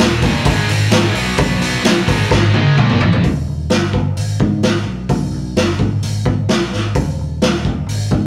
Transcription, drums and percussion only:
0.22 kick medium
0.22 open hi-hat medium
0.45 kick loud
0.45 open hi-hat medium
0.69 open hi-hat medium
0.91 snare loud
0.91 open hi-hat medium
1.15 open hi-hat medium
1.38 kick loud
1.38 open hi-hat medium
1.62 open hi-hat medium
1.85 snare loud
1.85 open hi-hat medium
2.08 kick medium
2.08 open hi-hat medium
2.31 kick loud
2.31 snare medium
2.54 high tom medium
2.77 mid tom medium
2.89 mid tom medium
3.00 floor tom loud
3.13 floor tom loud
3.24 kick medium
3.24 open hi-hat soft
3.70 snare medium
3.70 open hi-hat soft
3.93 kick medium
4.17 open hi-hat soft
4.40 kick medium
4.63 snare loud
4.63 open hi-hat soft
5.09 kick medium
5.09 open hi-hat soft
5.57 snare medium
5.57 open hi-hat soft
5.79 kick medium
6.03 open hi-hat soft
6.25 kick medium
6.49 snare loud
6.49 open hi-hat soft
6.72 snare soft
6.95 kick loud
6.95 open hi-hat soft
7.42 snare loud
7.42 open hi-hat soft
7.65 kick medium
7.89 open hi-hat soft
8.11 kick medium

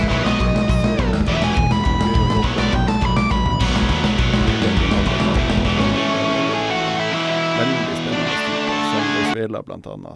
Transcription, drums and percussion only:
0.04 kick medium
0.11 kick loud
0.11 crash medium
0.26 snare loud
0.40 kick loud
0.40 crash medium
0.56 snare loud
0.69 kick loud
0.69 crash medium
0.84 snare loud
0.99 kick loud
0.99 crash medium
1.13 snare loud
1.21 kick medium
1.26 kick medium
1.26 crash medium
1.42 snare loud
1.56 kick loud
1.56 crash medium
1.71 snare loud
1.85 kick loud
1.85 crash medium
2.01 snare loud
2.15 kick loud
2.15 crash medium
2.30 snare loud
2.37 kick medium
2.43 kick loud
2.43 crash medium
2.58 snare loud
2.72 kick loud
2.72 crash medium
2.88 snare loud
3.01 kick loud
3.01 crash medium
3.17 snare loud
3.30 kick loud
3.30 snare medium
3.46 floor tom loud
3.60 kick loud
3.60 crash loud
3.60 crash medium
3.76 snare loud
3.82 kick medium
3.89 kick loud
3.89 crash medium
4.04 snare loud
4.18 kick loud
4.18 crash medium
4.33 snare loud
4.41 kick medium
4.47 kick loud
4.47 crash medium
4.62 snare loud
4.76 kick loud
4.76 crash medium
4.91 snare loud
4.99 kick medium
5.06 kick loud
5.06 crash medium
5.20 snare loud
5.34 kick loud
5.34 crash medium
5.50 snare loud
5.57 kick medium
5.65 kick loud
5.65 snare medium
5.80 snare loud

